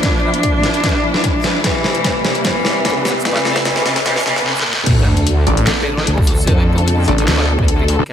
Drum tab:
CC |------------------------------------------------|------------------------------------------------|------------------------------------------------|x-----------------------------------------------|
HH |x--------x--x-----x--x--x-----------x-----x-----|x--------x--x-----x--x--x-----------x-----x-----|x--------x--x-----x--x--x-----------------------|x--------x--x-----o--x--x-----------x-----o-----|
CP |------------------------------------------------|------------------------------------------------|------------------------------------------------|------------------------x-----------------------|
SD |o-----------------o-----o--------o--------o-----|o-----o-----o-----o-----o-----o-----o-----o-----|o--o--o--o--o--o--o--o--o--o--o--o--o---o---o---|------------------------o--------o--------------|
BD |o-----------o-----------o-----------o-----------|o-----------o-----------o-----------o-----------|o-----------o-----------o-----------------------|o--------------------------------------o--------|

CC |------------------------------------------------|
HH |x--------x--x-----o--x--x-----------x-----o-----|
CP |------------------------x-----------------------|
SD |------------------------o-----------------------|
BD |o--------------------------------o--------------|